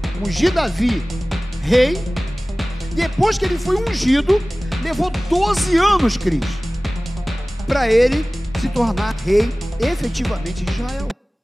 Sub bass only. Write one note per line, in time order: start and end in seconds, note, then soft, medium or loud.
0.25 0.35 E1 loud
0.36 0.46 E1 medium
0.67 0.78 E1 loud
0.78 0.89 E1 medium
1.10 1.20 E1 loud
1.21 1.31 E1 medium
1.53 1.63 E1 loud
1.63 1.74 E1 medium
1.95 2.06 E1 loud
2.06 2.16 E1 medium
2.38 2.48 E1 loud
2.49 2.59 E1 medium
2.80 2.91 E1 loud
2.91 3.01 E1 medium
3.23 3.33 E1 loud
3.34 3.44 E1 medium
3.65 3.76 E1 loud
3.76 3.86 E1 medium
4.08 4.18 E1 loud
4.19 4.29 E1 medium
4.50 4.61 E1 loud
4.62 4.72 E1 medium
4.93 5.03 E1 loud
5.04 5.14 E1 medium
5.35 5.46 E1 loud
5.47 5.57 E1 medium
5.78 5.88 E1 loud
5.89 5.99 E1 medium
6.21 6.31 E1 loud
6.32 6.42 E1 medium
6.63 6.74 E1 loud
6.74 6.84 E1 medium
7.06 7.16 E1 loud
7.17 7.27 E1 medium
7.48 7.59 E1 loud
7.59 7.69 E1 medium
7.91 8.01 E1 loud
8.02 8.12 E1 medium
8.33 8.44 E1 loud
8.44 8.55 E1 medium
8.76 8.86 E1 loud
8.87 8.97 E1 medium
9.19 9.29 E1 loud
9.30 9.40 E1 medium
9.61 9.72 E1 loud
9.72 9.82 E1 medium
10.04 10.14 E1 loud
10.15 10.25 E1 medium
10.46 10.57 E1 loud
10.57 10.67 E1 medium
10.89 10.99 E1 loud
11.00 11.10 E1 medium